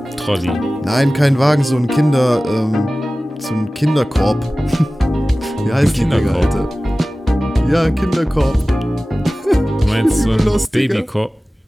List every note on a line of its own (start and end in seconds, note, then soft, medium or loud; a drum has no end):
0.00 0.48 A#2 medium
0.00 0.46 C4 medium
0.00 0.48 D4 medium
0.00 0.48 F4 medium
0.00 0.48 G#4 medium
0.05 0.18 F4 soft
0.05 0.19 G#4 medium
0.05 0.20 F5 medium
0.19 0.38 F4 medium
0.19 0.33 G#4 medium
0.19 0.32 D5 medium
0.34 muted clean electric guitar stroke soft
0.47 1.86 G#2 medium
0.47 1.86 A#3 medium
0.47 1.86 C4 medium
0.47 1.87 D#4 medium
0.47 0.55 F#4 medium
0.47 muted clean electric guitar stroke soft
0.55 1.89 G4 medium
0.62 0.75 C4 medium
0.62 0.75 G4 medium
0.62 0.76 A#4 medium
0.76 muted clean electric guitar stroke soft
0.90 1.03 C4 medium
0.90 1.03 G4 medium
0.90 1.04 A#4 medium
1.04 1.19 C4 medium
1.04 1.18 G4 medium
1.04 1.17 A#4 medium
1.18 muted clean electric guitar stroke medium
1.32 muted clean electric guitar stroke soft
1.46 1.59 C4 medium
1.46 1.60 G4 medium
1.46 1.61 A#4 medium
1.60 1.80 C4 medium
1.60 1.74 G4 medium
1.60 1.74 C5 medium
1.75 muted clean electric guitar stroke soft
1.89 2.73 A#3 medium
1.89 2.73 D4 medium
1.89 2.15 F4 medium
1.89 2.74 F4 medium
1.89 2.74 G4 medium
1.89 2.16 A#4 medium
1.89 2.16 D5 medium
2.17 muted clean electric guitar stroke soft
2.31 2.44 F4 soft
2.31 2.45 A#4 medium
2.31 2.46 F5 medium
2.46 2.65 F4 medium
2.46 2.60 A#4 medium
2.46 2.59 D5 medium
2.60 muted clean electric guitar stroke soft
2.73 4.12 C3 medium
2.73 4.13 A#3 medium
2.73 4.13 D4 medium
2.73 4.13 D#4 medium
2.73 4.13 G4 medium
2.73 muted clean electric guitar stroke soft
2.88 3.01 D#4 soft
2.88 3.01 A#4 medium
2.88 3.03 D5 medium
3.02 3.21 D#4 medium
3.02 3.16 A#4 medium
3.02 3.16 D#5 medium
3.16 muted clean electric guitar stroke soft
3.30 muted clean electric guitar stroke soft
3.44 3.60 D#4 soft
3.44 3.60 A#4 medium
3.44 3.59 D5 medium
3.73 muted clean electric guitar stroke soft
3.86 4.06 D#4 medium
3.86 4.01 A#4 medium
3.86 4.00 D5 loud
4.01 muted clean electric guitar stroke soft
4.15 4.49 A#1 loud
4.15 4.99 C4 medium
4.15 5.01 D4 medium
4.15 4.41 F4 medium
4.15 5.01 F4 medium
4.15 4.42 G#4 medium
4.15 5.01 G#4 medium
4.15 4.42 D5 medium
4.15 kick loud
4.15 closed hi-hat medium
4.43 muted clean electric guitar stroke soft
4.43 closed hi-hat medium
4.57 4.69 G1 loud
4.57 4.70 F4 medium
4.57 4.71 G#4 medium
4.57 4.73 F5 medium
4.72 4.91 F4 medium
4.72 4.86 G#4 medium
4.72 4.85 D5 medium
4.72 snare loud
4.72 closed hi-hat medium
4.86 muted clean electric guitar stroke soft
5.00 5.34 G#1 loud
5.00 6.39 A#3 medium
5.00 6.39 C4 medium
5.00 6.40 D#4 medium
5.00 6.40 G4 medium
5.00 muted clean electric guitar stroke soft
5.00 kick loud
5.00 closed hi-hat medium
5.14 5.27 C4 medium
5.14 5.28 G4 medium
5.14 5.28 A#4 medium
5.28 muted clean electric guitar stroke soft
5.28 kick medium
5.28 closed hi-hat medium
5.42 5.55 C4 medium
5.42 5.56 G4 medium
5.42 5.56 A#4 medium
5.56 5.79 G#1 medium
5.56 5.72 C4 medium
5.56 5.71 G4 medium
5.56 5.70 A#4 medium
5.56 closed hi-hat medium
5.71 muted clean electric guitar stroke soft
5.85 6.08 G1 medium
5.85 muted clean electric guitar stroke medium
5.85 snare loud
5.85 closed hi-hat loud
5.99 6.12 C4 medium
5.99 6.13 G4 medium
5.99 6.14 A#4 medium
6.13 6.36 D2 loud
6.13 6.32 C4 medium
6.13 6.27 G4 medium
6.13 6.27 C5 medium
6.13 open hi-hat medium
6.27 muted clean electric guitar stroke soft
6.41 6.64 G1 loud
6.41 7.26 A#3 medium
6.41 7.26 D4 medium
6.41 6.68 F4 medium
6.41 7.27 F4 medium
6.41 7.27 G4 medium
6.41 6.68 A#4 medium
6.41 6.69 D5 medium
6.41 kick loud
6.41 closed hi-hat medium
6.70 muted clean electric guitar stroke soft
6.70 closed hi-hat medium
6.84 6.96 G1 medium
6.84 6.97 F4 medium
6.84 6.98 A#4 medium
6.84 6.99 F5 medium
6.98 7.18 F4 medium
6.98 7.12 A#4 medium
6.98 7.11 D5 medium
6.98 snare loud
6.98 closed hi-hat medium
7.12 muted clean electric guitar stroke soft
7.27 7.49 C2 loud
7.27 8.66 A#3 medium
7.27 8.66 D4 medium
7.27 8.66 D#4 medium
7.27 8.66 G4 medium
7.27 muted clean electric guitar stroke soft
7.27 kick medium
7.27 closed hi-hat medium
7.41 7.54 D#4 medium
7.41 7.54 A#4 medium
7.41 7.56 D5 medium
7.55 7.77 A#1 medium
7.55 7.74 D#4 medium
7.55 7.69 A#4 medium
7.55 7.69 D#5 medium
7.55 kick medium
7.55 closed hi-hat medium
7.69 muted clean electric guitar stroke soft
7.83 8.06 C2 medium
7.83 muted clean electric guitar stroke soft
7.83 closed hi-hat medium
7.97 8.10 D#4 soft
7.97 8.11 A#4 medium
7.97 8.12 D5 medium
8.12 muted clean electric guitar stroke soft
8.12 snare loud
8.12 closed hi-hat loud
8.25 8.37 F1 loud
8.25 muted clean electric guitar stroke medium
8.39 8.52 G1 medium
8.39 8.59 D#4 medium
8.39 8.54 A#4 medium
8.39 8.53 D5 medium
8.39 kick medium
8.39 open hi-hat medium
8.54 8.66 F1 medium
8.54 muted clean electric guitar stroke medium
8.54 kick medium
8.68 9.02 A#1 loud
8.68 9.52 C4 medium
8.68 9.54 D4 medium
8.68 8.94 F4 medium
8.68 9.54 F4 medium
8.68 8.95 G#4 medium
8.68 9.54 G#4 medium
8.68 8.95 D5 medium
8.68 kick loud
8.68 closed hi-hat medium
8.97 muted clean electric guitar stroke soft
8.97 closed hi-hat medium
9.11 9.22 G1 medium
9.11 9.23 F4 soft
9.11 9.24 G#4 medium
9.11 9.26 F5 medium
9.25 9.44 F4 medium
9.25 9.39 G#4 medium
9.25 9.38 D5 medium
9.25 snare loud
9.25 closed hi-hat medium
9.39 muted clean electric guitar stroke soft
9.53 9.86 G#1 medium
9.53 10.65 C4 medium
9.53 10.65 D#4 medium
9.53 10.65 G4 medium
9.53 10.65 A#4 medium
9.53 muted clean electric guitar stroke soft
9.53 kick medium
9.53 closed hi-hat medium
9.67 9.80 C4 medium
9.67 9.80 G4 medium
9.67 9.81 A#4 medium
9.81 muted clean electric guitar stroke soft
9.81 kick loud
9.81 closed hi-hat medium
9.95 10.08 C4 medium
9.95 10.09 G4 medium
9.95 10.10 A#4 medium
10.10 10.32 G#1 loud
10.10 10.25 C4 medium
10.10 10.24 G4 medium
10.10 10.23 A#4 medium
10.10 closed hi-hat medium
10.24 muted clean electric guitar stroke soft
10.38 10.65 G1 medium
10.38 muted clean electric guitar stroke soft
10.38 snare loud
10.38 closed hi-hat loud
10.52 10.65 C4 medium
10.52 10.65 G4 medium
10.52 10.65 A#4 medium